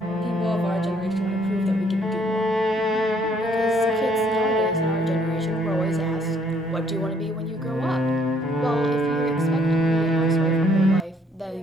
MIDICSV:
0, 0, Header, 1, 2, 480
1, 0, Start_track
1, 0, Tempo, 500000
1, 10561, End_track
2, 0, Start_track
2, 0, Title_t, "Cello"
2, 0, Program_c, 0, 42
2, 37, Note_on_c, 0, 53, 49
2, 963, Note_off_c, 0, 53, 0
2, 999, Note_on_c, 0, 55, 52
2, 1926, Note_off_c, 0, 55, 0
2, 1936, Note_on_c, 0, 57, 59
2, 3300, Note_on_c, 0, 58, 54
2, 3306, Note_off_c, 0, 57, 0
2, 3736, Note_on_c, 0, 57, 62
2, 3737, Note_off_c, 0, 58, 0
2, 4613, Note_off_c, 0, 57, 0
2, 4625, Note_on_c, 0, 52, 53
2, 6816, Note_off_c, 0, 52, 0
2, 7291, Note_on_c, 0, 48, 57
2, 8089, Note_off_c, 0, 48, 0
2, 8130, Note_on_c, 0, 50, 64
2, 8989, Note_on_c, 0, 52, 70
2, 8997, Note_off_c, 0, 50, 0
2, 10202, Note_on_c, 0, 55, 70
2, 10215, Note_off_c, 0, 52, 0
2, 10561, Note_off_c, 0, 55, 0
2, 10561, End_track
0, 0, End_of_file